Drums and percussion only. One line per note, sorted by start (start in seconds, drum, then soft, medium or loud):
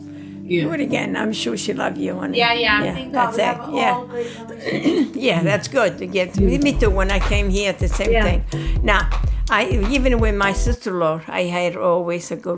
6.38 kick loud
6.62 closed hi-hat medium
6.86 kick loud
7.09 closed hi-hat medium
7.22 clap medium
7.33 kick loud
7.57 closed hi-hat medium
7.81 kick loud
7.93 clap medium
8.05 closed hi-hat medium
8.28 kick loud
8.52 closed hi-hat medium
8.76 kick loud
9.00 closed hi-hat medium
9.12 clap medium
9.24 kick loud
9.47 closed hi-hat medium
9.71 kick loud
9.84 clap medium
9.95 closed hi-hat medium
10.19 kick loud
10.43 closed hi-hat medium
10.67 kick loud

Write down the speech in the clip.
do it again. I'm sure she love you, honey. Yeah, yeah. Thank God that's we it. have Yeah. great. Yeah, that's good to get. to, Me too. When I came here, the same Yeah. thing. Now, I even with my sister-in-law, I had always a good.